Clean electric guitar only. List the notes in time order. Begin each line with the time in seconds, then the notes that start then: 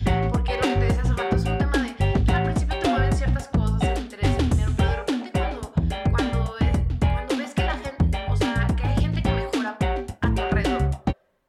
0.06 G4 C#5 F#5
0.34 muted clean electric guitar stroke
0.48 G4 C#5 G5
0.62 G4 C#5 F#5
0.90 muted clean electric guitar stroke
1.05 muted clean electric guitar stroke
1.17 G4 C#5 F#5
1.32 muted clean electric guitar stroke
1.45 G4 C#5 F#5
1.60 muted clean electric guitar stroke
1.73 muted clean electric guitar stroke
2.00 G4 C#5 G5
2.14 muted clean electric guitar stroke
2.28 G4 C#5 F#5
2.56 muted clean electric guitar stroke
2.71 G4 C#5 G5
2.84 F#4 C5 F5
2.95 G4 C#5 F#5
3.11 muted clean electric guitar stroke
3.26 muted clean electric guitar stroke
3.39 muted clean electric guitar stroke
3.53 muted clean electric guitar stroke
3.81 G4 C#5 F#5
3.95 muted clean electric guitar stroke
4.22 G4 C#5 G5
4.37 muted clean electric guitar stroke
4.78 G#4 D5 G#5
5.06 muted clean electric guitar stroke
5.22 muted clean electric guitar stroke
5.34 G#4 D5 G5
5.50 muted clean electric guitar stroke
5.63 muted clean electric guitar stroke
5.77 muted clean electric guitar stroke
5.90 G#4 D5 G5
6.05 muted clean electric guitar stroke
6.18 G#4 D5 G5
6.46 muted clean electric guitar stroke
6.61 G#4 D5 G#5
7.02 G#4 D5 G#5
7.29 muted clean electric guitar stroke
7.44 muted clean electric guitar stroke
7.57 G#4 D5 G5
7.72 muted clean electric guitar stroke
7.85 muted clean electric guitar stroke
8.00 muted clean electric guitar stroke
8.13 G#4 D5 G5
8.28 muted clean electric guitar stroke
8.41 G#4 D5 G5
8.69 muted clean electric guitar stroke
8.84 G#4 D5 G#5
9.25 G4 C#5 G5
9.53 muted clean electric guitar stroke
9.67 muted clean electric guitar stroke
9.81 G4 C#5 F#5
9.96 muted clean electric guitar stroke
10.08 muted clean electric guitar stroke
10.24 muted clean electric guitar stroke
10.36 G4 C#5 F#5
10.51 muted clean electric guitar stroke
10.64 G4 C#5 F#5
10.92 muted clean electric guitar stroke
11.07 G4 C#5 G5